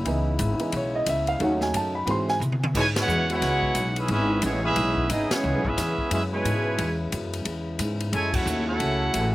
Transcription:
Already playing: E4
0.05 C#2 C#3 E3 G#3 B3 D#4, kick, ride
0.39 G#1, kick, hi-hat pedal, ride
0.59 E3 B3 D#4, muted upright bass stroke, ride
0.72 B1, kick, ride
0.76 C#5
0.95 D#5
1.06 C#2 E5, kick, hi-hat pedal, ride
1.27 F5, ride
1.40 D#2 F#3 A3 C#4 D#4, kick, ride
1.44 F#5
1.61 G#5, snare
1.74 F#2 A5, kick, hi-hat pedal, ride
1.95 B5
2.06 G#2 C3 E3 F#3 G#3 C4 E4 B5, kick, ride
2.11 C6
2.28 G#5, snare
2.40 C3, hi-hat pedal, high tom
2.52 high tom
2.64 high tom
2.73 G#2 B2 C#3 E3 G#3 B3 E4 C#5, kick, crash
2.77 E4 B4 G#5
2.96 G#3 B3 E4 F#4 B4 C#5 F#5, snare, ride
3.08 E2, hi-hat pedal
3.29 G#3 B3 E4 F#4 B4 C#5 F#5, ride
3.42 C#2, kick, snare, ride
3.62 kick
3.75 B1, kick, hi-hat pedal, ride
3.96 G#3 B3 C#4 E4 G#4 B4 E5, ride
4.08 G#1 G#3 B3 C#4 E4 G#4 B4 E5, kick, ride
4.42 A1 E3 G#3 B3 C#4 E4 G#4 C#5, kick, hi-hat pedal, ride
4.64 G#3 B3 C#4 E4 G#4 B4 E5
4.76 B1, kick, ride
4.97 kick
5.10 G#1 B3 D#4 E4 G#4 D#5, kick, hi-hat pedal, ride
5.30 E3 G#3 B3 C#4 E4 G#4 C#5, muted upright bass stroke, snare, ride
5.44 C#2
5.55 B1
5.65 G#1 G#3 B3 C#4 E4 G#4 B4 E5, kick
5.77 E2, kick, snare, hi-hat pedal, ride
5.98 muted upright bass stroke, kick
6.11 F#2 G#3 B3 C#4 E4 G#4 B4 E5, kick, ride
6.32 B2 E3 G#3 E4 B4 C#5 G#5
6.45 G#2, kick, hi-hat pedal, ride
6.78 E2, kick, ride
7.12 F#2, kick, hi-hat pedal, ride
7.33 ride
7.45 E2, kick, ride
7.79 G#2, kick, hi-hat pedal, ride
8.00 ride
8.12 F#2 C#3 F#3 G#3 C#4 E4 A4 C#5 G#5, kick, ride
8.33 A3 C#4 E4 F#4 A4 C#5 F#5, kick, crash
8.46 D#2, hi-hat pedal
8.67 A3 C#4 E4 F#4 A4 C#5 F#5
8.80 C#2, kick, ride
9.13 A1, kick, hi-hat pedal, ride

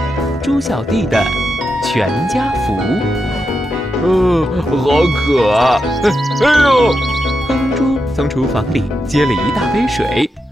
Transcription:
Already playing: C#2 B3 E4 G#4 B4 B5 B6
0.17 E2 B3 C#4 E4 G#4 B4
0.41 E2 B3 C#4 E4 G#4 B4
0.65 B3 C#4 E4 G#4 B4
0.87 F#1 E2 B3 C#4 E4 F#4 B4
1.00 E1
1.12 F#1 F#2 C#6 C#7
1.35 B3 C#4 E4 F#4 B4
1.58 E1 B3 C#4 E4 F#4 B4 A#5 A#6
1.81 B3 C#4 E4 F#4 B4 C#5
1.95 F#1
2.05 E2 B3 C#4 E4 F#4 B4 G#5
2.09 G#6
2.29 A#1 B3 C#4 E4 F#4 B4
2.52 B1 B3 C#4 E4 F#4 B4
2.77 B1 E2 B3 C#4 E4 F#4 A#4 F#6
2.81 F#5
3.00 G#1 G#2 B3 D#4 F#4 G#4 B4
3.23 B3 D#4 F#4 G#4 B4
3.47 F#1 B3 D#4 F#4 G#4 A#4
3.70 B3 D#4 F#4 G#4 B4
3.83 G#1
3.93 F#2 B3 D#4 F#4 G#4 B4
4.17 B1 B3 D#4 F#4 G#4 A#4
4.42 B3 D#4 F#4 G#4 B4
4.54 D#2
4.66 B1 F#2 B3 D#4 F#4 G#4 B4
4.89 C#2 F#2 B3 C#4 E4 G#4 B4 C#7
4.93 C#6
5.13 B3 C#4 E4 G#4 A#4
5.36 B1 B3 C#4 E4 G#4 B4 A#5 A#6
5.59 G#3 B3 C#4 E4 G#4 A#4
5.72 C#2
5.82 G#1 E2 B3 C#4 E4 G#4 B4 G#5 G#6
6.07 C#3 B3 C#4 E4 G#4 B4 B5 B6
6.30 B3 C#4 E4 G#4 B4
6.54 C#2 E2 B3 C#4 E4 G#4 B4 C#6 C#7
6.77 C#2 F#2 B3 C#4 E4 G#4 B4
7.01 B3 C#4 E4 G#4 B4
7.24 B3 C#4 E4 G#4 B4
7.49 B1 G#3 B3 C#4 E4 G#4 B4
7.71 E2 B3 C#4 E4 G#4 B4
7.95 C#2 B3 C#4 E4 G#4 B4
8.18 B3 C#4 E4 G#4 B4
8.42 F#1 E2 B3 C#4 E4 F#4 A#4
8.49 B4
8.55 E1
8.65 F#1 F#2
8.90 B3 C#4 E4 F#4 B4
9.13 E1 B3 C#4 E4 F#4 B4 B5 B6
9.37 B3 C#4 E4 F#4 B4
9.50 F#1
9.60 E2 B3 C#4 E4 F#4 B4 G#5 G#6
9.83 A#1 B3 C#4 E4 F#4 B4
10.08 B3 C#4 E4 F#4 B4

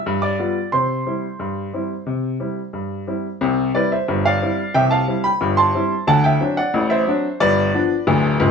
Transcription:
Already playing: E5 E6
0.06 G2
0.22 D5 D6
0.39 G3 B3 F4
0.72 C3 C5 C6
1.06 G3 C4 E4
1.39 G2
1.73 G3 C4 E4
2.06 C3
2.40 G3 C4 E4
2.73 G2
3.07 G3 C4 E4
3.41 C2 C3
3.75 G3 C4 E4 B4 D5
3.92 C5 E5
4.08 G1 G2
4.25 D5 F5
4.42 G3 C4 E4
4.74 C2 C3 E5 G5
4.91 F5 A5
5.08 G3 C4 E4
5.24 G5 B5
5.41 G1 G2
5.57 A5 C6
5.75 G3 C4 E4
6.07 D2 D3 F#5 A5
6.24 E5 G5
6.41 F#3 C4 D4
6.57 D5 F#5
6.74 A1 A2
6.90 C5 E5
7.07 F#3 C4 D4
7.40 G1 G2 B4 D5
7.74 F3 B3 D4
8.07 D1 D2
8.40 C#1 C#2

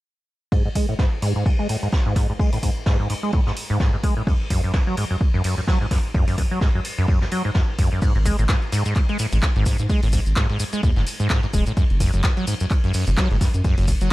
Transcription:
0.52 G#2, kick, ride
0.65 G#2
0.75 G#3, kick, open hi-hat, ride
0.89 A2
0.99 G#2, kick, snare, ride
1.22 G#2, open hi-hat, ride
1.36 G#2
1.46 G#2, kick, ride
1.59 G#3, ride
1.69 A2, open hi-hat
1.83 G#2
1.92 kick, snare, ride
2.06 G#2
2.15 G#2, kick, snare, open hi-hat, ride
2.29 G#2
2.40 G#3, kick, ride
2.52 A2, open hi-hat, ride
2.63 G#2, kick, open hi-hat, ride
2.86 G#2, kick, snare, ride
3.00 G#2
3.10 G#2, open hi-hat, ride
3.23 G#3
3.32 A2, kick, ride
3.47 G#2, snare
3.56 open hi-hat, ride
3.70 G#2
3.80 G#2, kick, snare, ride
3.93 G#2
4.03 G#3, kick, open hi-hat, ride
4.17 A2
4.27 F#2, kick, ride
4.50 F#2, kick, open hi-hat, ride
4.64 F#2
4.74 F#2, kick, snare, ride
4.87 F#3
4.97 G#2, open hi-hat, ride
5.11 F#2
5.20 kick, ride
5.34 F#2, ride
5.44 F#2, open hi-hat
5.57 F#2
5.67 F#3, kick, snare, ride
5.81 G#2
5.91 F#2, kick, snare, open hi-hat, ride
6.14 F#2, kick, ride
6.28 F#2, open hi-hat, ride
6.38 F#2, kick, open hi-hat, ride
6.51 F#3
6.61 G#2, kick, snare, ride
6.75 F#2
6.84 open hi-hat, ride
6.98 F#2
7.08 kick, ride
7.21 F#2, snare
7.31 F#3, open hi-hat, ride
7.45 G#2
7.54 F#2, kick, snare, ride
7.79 F#2, kick, open hi-hat, ride
7.92 F#2
8.02 G#2, kick, closed hi-hat, ride, maracas
8.15 G#1 G#2, closed hi-hat
8.25 G#3, kick, open hi-hat, ride, maracas
8.39 G#1 A2, closed hi-hat, maracas
8.49 G#2, kick, snare, clap, closed hi-hat, ride, maracas
8.62 closed hi-hat
8.72 G#2, open hi-hat, ride, maracas
8.85 G#2, closed hi-hat, maracas
8.95 G#2, kick, clap, closed hi-hat, ride, maracas
9.09 G#3, closed hi-hat, ride
9.19 A2, open hi-hat, maracas
9.32 G#1 G#2, closed hi-hat, maracas
9.42 kick, snare, clap, closed hi-hat, ride, maracas
9.56 G#1 G#2, closed hi-hat
9.66 G#2, kick, snare, open hi-hat, ride, maracas
9.78 G#2, closed hi-hat, maracas
9.89 G#3, kick, closed hi-hat, ride, maracas
10.03 G#1 A2, open hi-hat, ride
10.12 G#2, kick, open hi-hat, ride, maracas
10.26 G#1, closed hi-hat, maracas
10.36 G#2, kick, snare, clap, closed hi-hat, ride, maracas
10.50 G#2, closed hi-hat
10.59 G#2, open hi-hat, ride, maracas
10.73 G#3, closed hi-hat, maracas
10.83 D#2 A2, kick, closed hi-hat, ride, maracas
10.96 F#1 G#2, snare, closed hi-hat
11.07 open hi-hat, ride, maracas
11.20 G#2, closed hi-hat, maracas
11.30 kick, snare, clap, closed hi-hat, ride, maracas
11.43 G#2, closed hi-hat
11.54 D#1 G#3, kick, open hi-hat, ride, maracas
11.66 A2, closed hi-hat, maracas
11.77 F#2, kick, closed hi-hat, ride, maracas
11.90 F#1, closed hi-hat
12.00 F#2, kick, open hi-hat, ride, maracas
12.13 F#1 F#2, closed hi-hat, maracas
12.23 F#2, kick, snare, clap, closed hi-hat, ride, maracas
12.37 F#3, closed hi-hat
12.47 G#2, open hi-hat, ride, maracas
12.60 F#2, closed hi-hat, maracas
12.71 kick, clap, closed hi-hat, ride, maracas
12.84 F#2, closed hi-hat, ride
12.94 F#2, open hi-hat, maracas
13.07 F#1 F#2, closed hi-hat, maracas
13.18 F#3, kick, snare, clap, closed hi-hat, ride, maracas
13.31 F#1 G#2, closed hi-hat
13.41 F#2, kick, snare, open hi-hat, ride, maracas
13.54 F#2, closed hi-hat, maracas
13.64 F#2, kick, closed hi-hat, ride, maracas
13.78 F#1 F#2, open hi-hat, ride
13.88 F#2, kick, open hi-hat, ride, maracas
14.01 F#1 F#3, closed hi-hat, maracas

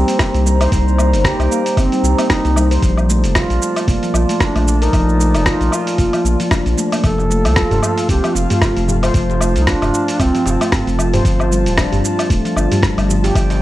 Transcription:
Already playing: C4 D#4 C5 A#5
0.08 A#3, open hi-hat, shaker
0.19 kick, cross-stick, open hi-hat, low woodblock, shaker
0.34 C2 A#3, open hi-hat, shaker
0.46 G3, shaker
0.60 C5, open hi-hat, low woodblock, shaker
0.72 C2 G3, kick, open hi-hat, shaker
0.88 shaker
0.98 A#3, low woodblock, shaker
1.13 G1, open hi-hat, shaker
1.25 G4, kick, cross-stick, open hi-hat, shaker
1.39 C2, open hi-hat, low woodblock, shaker
1.51 A#3, shaker
1.66 open hi-hat, shaker
1.77 G1 C4, kick, open hi-hat, low woodblock, shaker
1.92 G3, open hi-hat, shaker
2.03 C2 G4, shaker
2.19 A#3, open hi-hat, low woodblock, shaker
2.30 D#4, kick, cross-stick, open hi-hat, shaker
2.45 C2 A#3, open hi-hat, shaker
2.56 G3, low woodblock, shaker
2.71 C5, open hi-hat, shaker
2.82 A#1 F3 D5 A5, kick, open hi-hat, shaker
2.97 low woodblock, shaker
3.09 A3, shaker
3.24 F1, open hi-hat, shaker
3.35 F4, kick, cross-stick, open hi-hat, low woodblock, shaker
3.50 A#1, open hi-hat, shaker
3.62 shaker
3.76 open hi-hat, low woodblock, shaker
3.88 F1 A#3, kick, open hi-hat, shaker
4.03 F3, open hi-hat, shaker
4.14 A#1 F4, low woodblock, shaker
4.29 A3, open hi-hat, shaker
4.40 D4, kick, cross-stick, open hi-hat, shaker
4.55 A#1 A3, open hi-hat, low woodblock, shaker
4.67 F3, shaker
4.82 D#4 A#4, open hi-hat, shaker
4.93 A#1 F3, kick, open hi-hat, low woodblock, shaker
5.09 shaker
5.20 A3, shaker
5.34 F1, open hi-hat, low woodblock, shaker
5.46 F4, kick, cross-stick, open hi-hat, shaker
5.61 A#1, open hi-hat, shaker
5.72 F4, low woodblock, shaker
5.87 open hi-hat, shaker
5.98 F1 A#3, kick, open hi-hat, shaker
6.13 F3, open hi-hat, low woodblock, shaker
6.25 A#1 A#3, shaker
6.40 F3, open hi-hat, shaker
6.51 D4, kick, cross-stick, open hi-hat, low woodblock, shaker
6.66 A#1 D4, open hi-hat, shaker
6.77 A3, shaker
6.92 A#3, open hi-hat, low woodblock, shaker
7.04 F1 F3 F4 A4 F5 A5, kick, open hi-hat, low woodblock, shaker
7.18 djembe slap, shaker
7.30 A3, shaker
7.45 C2, open hi-hat, low woodblock, shaker
7.56 F4, kick, cross-stick, open hi-hat, shaker
7.71 F1, open hi-hat, djembe tone, djembe bass, shaker
7.83 low woodblock, shaker
7.98 open hi-hat, shaker
8.09 C2 C4 G4, kick, open hi-hat, shaker
8.24 F3, open hi-hat, low woodblock, shaker
8.35 F1 F4, shaker
8.50 A3, open hi-hat, djembe bass, shaker
8.62 kick, cross-stick, open hi-hat, low woodblock, shaker
8.77 F1 A3, open hi-hat, shaker
8.88 F3, djembe tone, shaker
9.03 C5, open hi-hat, djembe slap, low woodblock, shaker
9.14 F1 F3, kick, open hi-hat, shaker
9.30 djembe slap, shaker
9.41 A3, low woodblock, shaker
9.55 C2, open hi-hat, shaker
9.61 D#4
9.67 D4 F4, kick, cross-stick, open hi-hat, shaker
9.81 F1, open hi-hat, djembe tone, low woodblock, shaker
9.94 shaker
10.08 open hi-hat, shaker
10.19 C2 C4, kick, open hi-hat, low woodblock, shaker
10.35 F3, open hi-hat, djembe slap, shaker
10.46 F1 F4, djembe slap, shaker
10.61 A3, open hi-hat, low woodblock, shaker
10.72 kick, cross-stick, open hi-hat, djembe tone, shaker
10.87 F1 A3, open hi-hat, shaker
10.99 F3, low woodblock, shaker
11.13 C5, open hi-hat, djembe slap, djembe bass, shaker
11.25 G1 F3, kick, open hi-hat, shaker
11.39 djembe slap, low woodblock, shaker
11.51 G3, shaker
11.66 D1, open hi-hat, shaker
11.77 D4, kick, cross-stick, open hi-hat, low woodblock, shaker
11.92 G1, open hi-hat, djembe tone, djembe bass, shaker
12.05 shaker
12.19 open hi-hat, low woodblock, shaker
12.30 D1 A3, kick, open hi-hat, shaker
12.45 F3, open hi-hat, shaker
12.56 G1 D4, low woodblock, shaker
12.71 G3, open hi-hat, djembe bass, shaker
12.83 kick, cross-stick, open hi-hat, shaker
12.97 G1 G3, open hi-hat, low woodblock, shaker
13.09 F3, djembe tone, shaker
13.24 G4, open hi-hat, djembe slap, shaker
13.35 G1 F3, kick, open hi-hat, low woodblock, shaker
13.50 open hi-hat, djembe slap, shaker

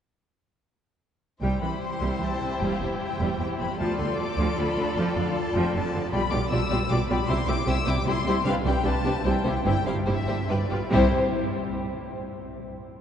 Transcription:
1.42 C2 G3 E4 G4 C5 G5
1.62 C2 E3 B5
1.82 C6
2.01 C2 G3
2.20 C2 E3 A5
2.40 C2 C3
2.60 E1 E2 G3 G5
2.70 F5
2.80 E1 E2 E3 E5
3.00 G5
3.20 E1 E2 G3
3.40 E1 E2 E3 G5
3.60 E1 E2 C3 B5
3.79 D2 F3 F4 A4 D5 A5
3.98 D2 D3 C6
4.19 D6
4.37 D2 F3
4.57 D2 D3 B5
4.76 D2 D3
4.96 F1 F2 F3 A5
5.08 G5
5.15 F1 F2 D3 F5
5.36 A5
5.54 F1 F2 F3 G5
5.74 F1 F2 D3 A5
5.93 F1 F2 D3
6.12 B1 B2 G3 F4 G4 D5 B5
6.31 B1 B2 G3 F4 G4 D5 D6
6.50 B1 B2 G3 F4 G4 D5 E6
6.70 B1 B2 G3 F4 G4 D5
6.89 B1 B2 G3 F4 G4 D5 D6
7.09 B1 B2 G3 F4 G4 D5 B5
7.27 C2 C3 G3 E4 G4 C6
7.31 C5
7.47 C2 C3 G3 E4 G4 C5 D6
7.66 C2 C3 G3 E4 G4 C5 E6
7.86 C2 C3 G3 E4 G4 C5 D6
8.05 C2 C3 G3 E4 G4 C5 C6
8.25 C2 C3 G3 E4 G4 C5
8.44 C2 C3 G3 D4 G4 B4 F5
8.65 C2 C3 G3 D4 G4 B4 G5
8.84 C2 C3 G3 D4 G4 B4 A5
9.04 C2 C3 G3 D4 G4 B4
9.24 C2 C3 G3 E4 G4 C5 G5
9.45 C2 C3 G3 E4 G4 C5
9.65 G1 G2 G3 E4 G4 C5 G5
9.86 G1 G2 G3 E4 G4 C5 F5
10.06 G1 G2 G3 E4 G4 C5 E5
10.27 G1 G2 G3 E4 G4 C5
10.49 G1 G2 G3 F4 G4 B4 D5
10.70 G1 G2 G3 F4 G4 B4
10.92 C2 C3 G3 E4 G4 C5

